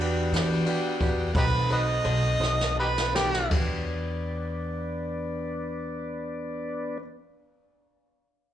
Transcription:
0.00 0.30 E2 loud
0.00 1.32 B3 medium
0.00 0.25 D4 medium
0.00 1.33 D4 medium
0.00 0.25 F#4 medium
0.00 1.32 F#4 medium
0.00 1.32 G4 medium
0.00 0.25 G4 medium
0.00 0.25 B4 medium
0.00 ride medium
0.32 0.64 E3 loud
0.32 0.58 D4 medium
0.32 0.59 F#4 medium
0.32 0.59 G4 medium
0.32 0.59 B4 medium
0.32 snare loud
0.32 ride medium
0.66 0.92 D4 medium
0.66 0.92 F#4 medium
0.66 0.92 G4 medium
0.66 0.93 B4 medium
0.66 ride medium
1.01 1.32 E2 medium
1.01 1.26 D4 medium
1.01 1.27 F#4 medium
1.01 1.27 G4 medium
1.01 1.27 B4 medium
1.01 kick medium
1.01 ride medium
1.33 2.00 B1 loud
1.33 3.49 C4 medium
1.33 3.49 D#4 medium
1.33 1.61 D#4 medium
1.33 1.61 F#4 medium
1.33 3.48 A4 medium
1.33 1.62 A4 medium
1.33 1.62 C5 medium
1.33 3.48 F#5 medium
1.33 kick loud
1.33 ride medium
1.37 1.44 D#4 medium
1.37 1.43 G4 medium
1.37 1.70 B4 loud
1.69 1.96 D#4 medium
1.69 1.96 F#4 medium
1.69 1.96 A4 medium
1.69 1.79 B4 medium
1.69 1.96 C5 medium
1.69 2.75 D#5 loud
1.69 ride medium
2.04 2.37 B1 loud
2.04 2.31 D#4 medium
2.04 2.31 F#4 medium
2.04 2.31 A4 medium
2.04 2.32 C5 medium
2.04 ride medium
2.39 3.47 B1 loud
2.39 2.67 D#4 medium
2.39 2.67 F#4 medium
2.39 2.68 A4 medium
2.39 2.68 C5 medium
2.43 snare medium
2.61 snare medium
2.75 3.03 D#4 medium
2.75 3.04 F#4 medium
2.75 3.04 A4 medium
2.75 3.04 D#5 medium
2.79 2.88 D#4 medium
2.79 2.86 G4 medium
2.79 3.14 B4 loud
2.98 snare medium
3.13 3.41 D#4 medium
3.13 3.41 F#4 medium
3.13 3.51 G4 loud
3.13 3.42 A4 medium
3.13 3.42 C5 medium
3.13 snare loud
3.34 snare medium
3.48 6.98 E2 medium
3.48 6.98 B3 medium
3.48 6.96 D4 medium
3.48 6.98 D4 medium
3.48 6.97 F#4 medium
3.48 6.99 G4 medium
3.48 kick loud
3.48 crash medium
3.54 7.01 B4 medium

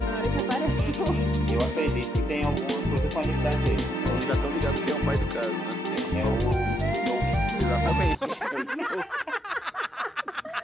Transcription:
0.00 1.75 G3 medium
0.00 2.12 G3 medium
0.00 1.75 A#3 medium
0.00 1.75 D4 medium
0.00 2.12 D4 medium
0.00 1.76 F4 medium
0.00 2.12 F4 medium
0.00 1.76 A#4 loud
0.00 2.11 A#4 medium
0.12 cabasa soft
0.24 0.34 G1 medium
0.24 cabasa medium
0.39 0.46 G4 medium
0.39 open hi-hat soft
0.39 cabasa soft
0.51 0.65 A#4 medium
0.51 snare medium
0.51 open hi-hat soft
0.51 cabasa soft
0.67 0.75 C2 medium
0.67 cabasa soft
0.78 0.88 G1 medium
0.78 0.93 D5 medium
0.78 kick loud
0.78 cabasa medium
0.94 open hi-hat medium
0.94 cabasa soft
1.06 1.67 D2 medium
1.06 1.14 F4 medium
1.06 open hi-hat soft
1.06 cabasa soft
1.22 cabasa soft
1.34 cabasa medium
1.48 1.55 G4 medium
1.48 open hi-hat medium
1.48 cabasa soft
1.60 1.74 A#4 medium
1.60 snare loud
1.60 open hi-hat soft
1.60 cabasa soft
1.75 1.88 G3 medium
1.75 1.88 A#3 medium
1.75 1.88 D4 medium
1.75 1.88 F4 medium
1.75 1.88 A#4 loud
1.75 cabasa soft
1.87 1.97 C2 loud
1.87 2.02 D5 medium
1.87 cabasa medium
2.03 open hi-hat medium
2.03 cabasa soft
2.13 6.47 F3 medium
2.13 3.75 G3 medium
2.13 3.75 C4 medium
2.13 3.76 D#4 medium
2.13 6.47 D#4 medium
2.13 2.23 F4 medium
2.13 3.76 F4 medium
2.13 6.47 G4 medium
2.13 6.47 A4 medium
2.13 3.76 A4 medium
2.13 kick loud
2.13 open hi-hat soft
2.13 cabasa soft
2.31 cabasa soft
2.42 2.52 F1 medium
2.42 cabasa medium
2.57 2.64 G4 medium
2.57 open hi-hat medium
2.57 cabasa soft
2.69 2.83 A4 medium
2.69 snare loud
2.69 open hi-hat soft
2.69 cabasa soft
2.84 2.92 A1 medium
2.84 cabasa soft
2.96 3.06 F1 medium
2.96 3.11 C5 medium
2.96 kick loud
2.96 cabasa medium
3.11 open hi-hat medium
3.11 cabasa soft
3.23 3.85 C2 medium
3.23 3.32 F4 medium
3.23 open hi-hat soft
3.23 cabasa soft
3.39 cabasa soft
3.51 cabasa medium
3.66 3.73 G4 medium
3.66 kick loud
3.66 open hi-hat medium
3.66 cabasa soft
3.77 4.02 G3 medium
3.77 4.03 C4 medium
3.77 4.03 D#4 medium
3.77 4.03 F4 medium
3.77 3.92 A4 medium
3.77 4.03 A4 loud
3.77 snare loud
3.77 open hi-hat soft
3.77 cabasa medium
3.94 cabasa soft
4.04 4.15 A1 medium
4.04 4.29 G3 medium
4.04 4.30 C4 medium
4.04 4.30 D#4 medium
4.04 4.30 F4 medium
4.04 4.30 A4 loud
4.04 4.21 C5 medium
4.04 cabasa medium
4.21 open hi-hat medium
4.21 cabasa soft
4.32 5.66 G3 medium
4.32 5.66 C4 medium
4.32 5.67 D#4 medium
4.32 4.41 F4 medium
4.32 5.67 F4 medium
4.32 5.68 A4 medium
4.32 kick loud
4.32 open hi-hat soft
4.32 cabasa soft
4.49 cabasa soft
4.60 4.70 F1 medium
4.60 cabasa medium
4.75 4.82 G4 medium
4.75 open hi-hat soft
4.75 cabasa soft
4.87 5.01 A4 medium
4.87 snare medium
4.87 open hi-hat soft
4.87 cabasa soft
5.02 5.10 A1 medium
5.02 cabasa soft
5.14 5.24 F1 medium
5.14 5.29 C5 medium
5.14 kick loud
5.14 cabasa medium
5.31 open hi-hat soft
5.31 cabasa soft
5.42 5.50 F4 medium
5.42 open hi-hat soft
5.42 cabasa soft
5.59 cabasa soft
5.71 cabasa medium
5.85 5.91 G4 medium
5.85 open hi-hat soft
5.85 cabasa soft
5.96 6.10 A4 medium
5.96 snare loud
5.96 open hi-hat soft
5.96 cabasa soft
6.11 6.19 F2 medium
6.11 cabasa soft
6.23 6.33 C2 medium
6.23 6.48 G3 medium
6.23 6.48 C4 medium
6.23 6.48 D#4 medium
6.23 6.48 F4 medium
6.23 6.38 C5 medium
6.23 6.49 C5 medium
6.23 cabasa medium
6.39 6.71 G1 medium
6.39 open hi-hat medium
6.39 cabasa soft
6.46 8.15 G3 medium
6.46 8.11 G3 medium
6.46 8.12 A#3 medium
6.46 8.15 D4 medium
6.46 8.15 F4 medium
6.46 6.54 A5 medium
6.50 8.12 D4 medium
6.50 6.59 F4 medium
6.50 8.13 F4 medium
6.50 8.15 A#4 medium
6.50 8.13 A#4 medium
6.50 6.79 G5 loud
6.50 kick loud
6.50 open hi-hat soft
6.50 high bongo soft
6.50 cabasa soft
6.66 high conga medium
6.66 cabasa soft
6.78 6.88 G1 medium
6.78 7.36 F5 loud
6.78 cabasa medium
6.93 7.00 G4 medium
6.93 open hi-hat soft
6.93 high bongo medium
6.93 cabasa soft
7.05 7.20 A#4 medium
7.05 snare medium
7.05 open hi-hat soft
7.05 high conga medium
7.05 cabasa soft
7.20 7.29 C2 medium
7.20 high bongo soft
7.20 cabasa soft
7.32 7.43 G1 medium
7.32 7.48 D5 medium
7.32 7.61 G5 loud
7.32 kick loud
7.32 low conga medium
7.32 cabasa medium
7.48 open hi-hat medium
7.48 high conga medium
7.48 cabasa soft
7.59 8.15 D2 medium
7.59 7.69 F4 medium
7.59 7.89 F5 loud
7.59 open hi-hat soft
7.59 high bongo medium
7.59 cabasa soft
7.76 cabasa soft
7.87 8.15 A5 loud
7.87 high bongo medium
7.87 high conga medium
7.87 low conga medium
7.87 cabasa medium
8.03 8.09 G4 medium
8.03 kick loud
8.03 open hi-hat medium
8.03 cabasa soft

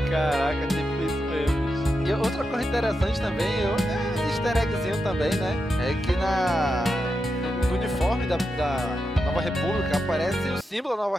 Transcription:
0.00 0.27 C#2 loud
0.00 1.46 C#3 medium
0.00 2.98 C#3 medium
0.00 0.89 G#3 medium
0.00 0.12 C#4 medium
0.00 2.97 C#4 medium
0.00 2.98 E4 medium
0.00 2.98 G#4 medium
0.00 0.33 B4 loud
0.13 0.50 C#4 medium
0.32 0.65 C#2 medium
0.32 0.70 G#4 medium
0.32 0.71 A#4 loud
0.32 tambourine medium
0.51 1.08 C#4 medium
0.51 floor tom medium
0.70 1.04 C#2 loud
0.70 1.86 G#4 medium
0.70 1.50 G#4 loud
0.70 snare loud
0.70 tambourine medium
0.89 1.28 G#3 medium
1.08 1.43 C#2 medium
1.08 1.66 C#4 medium
1.08 tambourine medium
1.28 2.43 G#3 medium
1.47 1.81 C#2 loud
1.47 3.09 C#3 medium
1.47 2.59 E4 medium
1.47 kick medium
1.47 floor tom medium
1.47 tambourine medium
1.67 2.04 C#4 medium
1.85 2.19 C#2 loud
1.85 2.24 G#4 medium
1.85 kick medium
1.85 tambourine medium
2.05 2.62 C#4 medium
2.05 floor tom medium
2.24 2.58 C#2 loud
2.24 3.39 G#4 medium
2.24 snare loud
2.24 tambourine medium
2.43 2.82 G#3 medium
2.43 floor tom medium
2.63 2.96 C#2 loud
2.63 3.09 C#4 medium
2.63 tambourine medium
2.82 3.01 G#3 medium
3.01 3.35 G#1 loud
3.01 6.06 A#2 medium
3.01 6.06 G#3 medium
3.01 4.53 G#3 medium
3.01 6.06 D#4 medium
3.01 3.41 C#5 loud
3.01 kick loud
3.01 floor tom loud
3.20 3.58 D#4 medium
3.39 3.73 G#1 medium
3.39 3.77 G#4 medium
3.39 4.17 B4 loud
3.39 tambourine medium
3.59 4.15 D#4 medium
3.59 floor tom medium
3.78 4.12 G#1 loud
3.78 4.92 G#4 medium
3.78 snare loud
3.78 tambourine medium
3.97 4.34 A#3 medium
4.16 4.50 G#1 loud
4.16 4.73 D#4 medium
4.16 4.55 A#4 medium
4.16 tambourine medium
4.36 5.49 A#3 medium
4.55 4.89 G#1 loud
4.55 6.08 G#3 medium
4.55 5.67 A#4 medium
4.55 kick medium
4.55 floor tom medium
4.55 tambourine medium
4.74 5.11 D#4 medium
4.93 5.27 G#1 loud
4.93 5.30 G#4 medium
4.93 tambourine medium
5.12 5.69 D#4 medium
5.12 floor tom medium
5.31 5.65 G#1 loud
5.31 6.16 G#4 medium
5.31 snare loud
5.31 tambourine medium
5.51 5.88 A#3 medium
5.51 floor tom medium
5.70 6.04 G#1 medium
5.70 6.16 D#4 medium
5.70 kick medium
5.70 tambourine medium
5.89 6.16 A#3 medium
5.89 floor tom medium
6.08 6.42 B1 loud
6.08 7.61 B2 medium
6.08 10.61 F#3 medium
6.08 9.13 B3 medium
6.08 10.61 C#4 medium
6.08 6.88 C#5 loud
6.08 kick loud
6.08 floor tom loud
6.28 6.66 C#4 medium
6.47 6.81 B1 loud
6.47 6.85 F#4 medium
6.47 tambourine medium
6.67 7.24 C#4 medium
6.67 floor tom medium
6.85 7.19 B1 loud
6.85 8.00 F#4 medium
6.85 8.06 B4 loud
6.85 snare loud
6.85 tambourine medium
7.05 7.42 B3 medium
7.24 7.58 B1 loud
7.24 7.81 C#4 medium
7.24 tambourine medium
7.43 8.57 B3 medium
7.62 7.96 B1 loud
7.62 9.16 B2 medium
7.62 kick medium
7.62 floor tom medium
7.62 tambourine medium
7.81 8.20 C#4 medium
8.01 8.35 B1 loud
8.01 8.39 F#4 medium
8.01 kick medium
8.01 tambourine medium
8.06 8.74 A#4 loud
8.20 8.78 C#4 medium
8.20 floor tom medium
8.39 8.73 B1 loud
8.39 9.55 F#4 medium
8.39 snare loud
8.39 tambourine medium
8.58 8.96 B3 medium
8.58 floor tom medium
8.78 9.12 B1 loud
8.78 9.35 C#4 medium
8.78 tambourine medium
8.97 9.24 B3 medium
9.16 9.50 F#1 loud
9.16 10.61 F#3 medium
9.16 10.61 G#3 medium
9.16 9.53 D#5 loud
9.16 kick loud
9.16 floor tom loud
9.35 9.74 C#4 medium
9.55 9.88 F#1 loud
9.55 9.92 F#4 medium
9.55 10.35 C#5 loud
9.55 tambourine medium
9.74 10.31 C#4 medium
9.74 floor tom medium
9.93 10.27 F#1 loud
9.93 10.61 F#4 medium
9.93 snare loud
9.93 tambourine medium
10.12 10.50 G#3 medium
10.31 10.61 F#1 loud
10.31 10.61 C#4 medium
10.31 10.61 A#4 medium
10.31 tambourine medium
10.50 10.61 G#3 medium

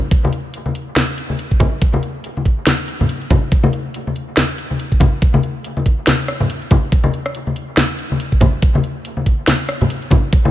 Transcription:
0.11 kick loud
0.11 closed hi-hat medium
0.25 high conga medium
0.33 closed hi-hat medium
0.54 closed hi-hat medium
0.66 high conga medium
0.75 closed hi-hat medium
0.96 snare loud
0.96 closed hi-hat medium
0.96 high conga medium
1.18 closed hi-hat medium
1.30 high conga medium
1.39 closed hi-hat medium
1.51 kick medium
1.51 closed hi-hat soft
1.60 kick loud
1.60 closed hi-hat medium
1.60 high conga medium
1.60 low conga loud
1.81 kick loud
1.81 closed hi-hat medium
1.94 high conga medium
2.03 closed hi-hat medium
2.24 closed hi-hat medium
2.37 high conga medium
2.45 kick medium
2.45 closed hi-hat medium
2.67 snare loud
2.67 closed hi-hat medium
2.67 high conga medium
2.88 closed hi-hat medium
3.01 high conga medium
3.01 low conga medium
3.09 closed hi-hat medium
3.21 closed hi-hat soft
3.30 kick loud
3.30 closed hi-hat soft
3.30 high conga medium
3.30 low conga loud
3.52 kick loud
3.52 closed hi-hat medium
3.64 high conga loud
3.73 closed hi-hat medium
3.94 closed hi-hat medium
4.07 high conga medium
4.16 closed hi-hat medium
4.37 snare loud
4.37 closed hi-hat medium
4.37 high conga medium
4.58 closed hi-hat soft
4.71 high conga medium
4.79 closed hi-hat medium
4.92 kick medium
4.92 closed hi-hat soft
5.00 kick loud
5.00 closed hi-hat soft
5.00 high conga medium
5.00 low conga medium
5.22 kick loud
5.22 closed hi-hat medium
5.34 high conga loud
5.43 closed hi-hat soft
5.64 closed hi-hat medium
5.77 high conga medium
5.86 kick medium
5.86 closed hi-hat medium
6.07 snare loud
6.07 closed hi-hat medium
6.07 high conga medium
6.28 cross-stick medium
6.28 closed hi-hat soft
6.40 high conga medium
6.40 low conga medium
6.50 closed hi-hat medium
6.62 closed hi-hat soft
6.71 kick loud
6.71 closed hi-hat soft
6.71 high conga medium
6.71 low conga medium
6.92 kick loud
6.92 closed hi-hat medium
7.04 high conga medium
7.14 closed hi-hat soft
7.26 cross-stick medium
7.35 closed hi-hat medium
7.47 high conga medium
7.56 closed hi-hat medium
7.77 snare loud
7.77 closed hi-hat medium
7.77 high conga medium
7.98 closed hi-hat soft
8.12 high conga medium
8.20 closed hi-hat medium
8.32 kick medium
8.32 closed hi-hat soft
8.41 kick medium
8.41 closed hi-hat soft
8.41 high conga medium
8.41 low conga medium
8.62 kick loud
8.62 closed hi-hat medium
8.75 high conga medium
8.84 closed hi-hat medium
9.05 closed hi-hat medium
9.17 high conga medium
9.26 kick medium
9.26 closed hi-hat medium
9.47 snare loud
9.47 closed hi-hat medium
9.47 high conga medium
9.69 cross-stick medium
9.69 closed hi-hat soft
9.81 high conga medium
9.81 low conga medium
9.90 closed hi-hat medium
10.02 closed hi-hat soft
10.11 kick loud
10.11 closed hi-hat soft
10.11 high conga medium
10.11 low conga medium
10.33 kick loud
10.33 closed hi-hat medium
10.45 high conga medium

